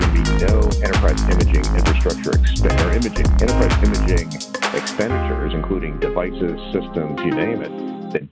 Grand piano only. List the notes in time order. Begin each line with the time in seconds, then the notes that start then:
2.70 C4 D#4 G#4
3.48 C4 D#4 A#4
5.10 G#3 F4 G4